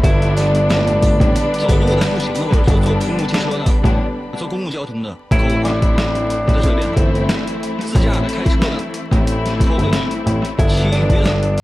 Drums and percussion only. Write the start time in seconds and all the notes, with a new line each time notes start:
0.04 kick, closed hi-hat, sleigh bells
0.22 closed hi-hat
0.36 snare, closed hi-hat, sleigh bells
0.55 closed hi-hat
0.69 snare, closed hi-hat, sleigh bells
0.87 closed hi-hat
1.02 kick, closed hi-hat, sleigh bells
1.20 kick, closed hi-hat
1.35 closed hi-hat, sleigh bells
1.54 closed hi-hat
1.68 kick, closed hi-hat, sleigh bells
1.87 closed hi-hat
2.01 snare, closed hi-hat, sleigh bells
2.20 closed hi-hat
2.35 closed hi-hat, sleigh bells
2.52 kick, closed hi-hat
2.67 kick, closed hi-hat, sleigh bells
2.86 closed hi-hat
3.00 closed hi-hat, sleigh bells
3.19 closed hi-hat
3.33 snare, closed hi-hat, sleigh bells
3.51 closed hi-hat
3.66 kick, closed hi-hat, sleigh bells
3.84 kick, closed hi-hat
5.31 kick, closed hi-hat
5.50 closed hi-hat
5.65 snare, closed hi-hat
5.82 kick, closed hi-hat
5.98 snare, closed hi-hat
6.15 closed hi-hat
6.30 closed hi-hat
6.48 kick, closed hi-hat
6.63 kick, closed hi-hat
6.82 closed hi-hat
6.97 kick, closed hi-hat
7.15 closed hi-hat
7.29 snare, closed hi-hat
7.47 closed hi-hat
7.63 closed hi-hat
7.81 closed hi-hat
7.95 kick, closed hi-hat
8.14 closed hi-hat
8.29 closed hi-hat
8.46 kick, closed hi-hat
8.62 snare, closed hi-hat
8.79 closed hi-hat
8.94 closed hi-hat
9.12 kick, closed hi-hat
9.27 closed hi-hat
9.46 snare, closed hi-hat
9.60 kick, closed hi-hat
9.79 closed hi-hat
9.93 snare, closed hi-hat
10.11 closed hi-hat
10.27 closed hi-hat
10.45 closed hi-hat
10.59 kick, closed hi-hat
10.77 closed hi-hat
10.93 snare, closed hi-hat
11.10 kick, closed hi-hat
11.26 snare, closed hi-hat
11.43 closed hi-hat